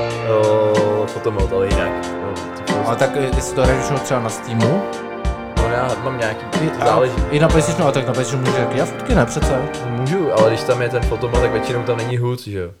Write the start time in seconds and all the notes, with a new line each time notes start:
Already playing: A#1 A#2 F3 A#3 D4 F4 A4 D5
0.10 closed hi-hat
0.43 closed hi-hat
0.75 A#3 F4 A4 C5, cross-stick, closed hi-hat
1.08 F4 D5, closed hi-hat
1.25 C5
1.40 D4 A#4, kick, closed hi-hat
1.57 C4 A4
1.71 F1 F2 F3 C4 D#4 F4 A4 D5, kick, closed hi-hat
1.79 D#5
2.03 closed hi-hat
2.36 closed hi-hat
2.67 D2 D3 F#3 C4 D4 F4 F#4 G#4 A4 D5, cross-stick, closed hi-hat
2.73 F#4 A4
2.99 F#5, closed hi-hat
3.33 A5, kick, closed hi-hat
3.63 G1 G2 F3 A#3 D4 F4 G4 A#4 D#5, kick, closed hi-hat
3.71 F5
3.96 closed hi-hat
4.29 closed hi-hat
4.59 D4 G4 A#4 D5, cross-stick, closed hi-hat
4.93 closed hi-hat
5.25 kick, closed hi-hat
5.56 F1 F2 F3 A#3 D4 F4 A#4 D#5, kick, closed hi-hat
5.64 F5
5.89 closed hi-hat
6.22 closed hi-hat
6.52 F1 F2 F3 C4 D#4 F4 A4 D#5, cross-stick, closed hi-hat
6.86 closed hi-hat
7.18 kick, closed hi-hat
7.47 A#1 A#2 F3 A#3 D4 F4 G#4 A4 C5, kick, closed hi-hat
7.56 A4 D5
7.81 closed hi-hat
8.14 closed hi-hat
8.45 A#1 A#2 C#3 G#3 A#3 C4 G4 G#4 C5 G5, cross-stick, closed hi-hat
8.52 D3 D5
8.79 closed hi-hat
9.10 kick, closed hi-hat
9.41 D#2 D3 D#3 G3 A#3 G4 A#4 D#5, kick, closed hi-hat
9.74 closed hi-hat
10.06 closed hi-hat
10.37 D3 G4 A#4 D5, cross-stick, closed hi-hat
10.45 D#5
10.70 closed hi-hat
10.87 D#4 C5
11.02 F4 D5, kick, closed hi-hat
11.19 D4 A#4
11.34 C2 C3 D#3 A#3 C4 G4 A#4 D#5, kick, closed hi-hat
11.66 closed hi-hat
11.99 closed hi-hat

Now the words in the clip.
o, fotomod, ale jinak. Ty, vole, to fakt, Ale tak eh, jestli to hraješ třeba na Steamu, No já mám nějaký, i, to záleží. A, i na PlayStationu, ale tak na PlayStationu můžeš taky já fotky, ne přece. No můžu, ale když tam je ten fotomod, tak většinou tam není hud, že jo.